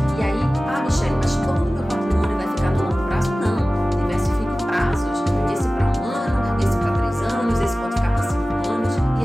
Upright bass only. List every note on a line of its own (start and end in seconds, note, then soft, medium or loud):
0.41 0.52 C2 medium
0.89 1.34 F1 medium
1.42 1.85 F1 medium
2.10 2.21 D2 medium
2.57 2.73 F1 medium
3.11 3.22 F1 medium
3.58 4.03 G1 loud
4.12 4.55 G1 medium
4.79 4.90 F1 medium
5.26 5.42 G1 medium
5.80 5.91 G1 medium
6.28 6.73 G1 loud
6.81 7.24 G1 medium
7.49 7.60 F1 medium
7.96 8.12 G1 medium
8.50 8.61 G1 medium
8.98 9.24 C2 loud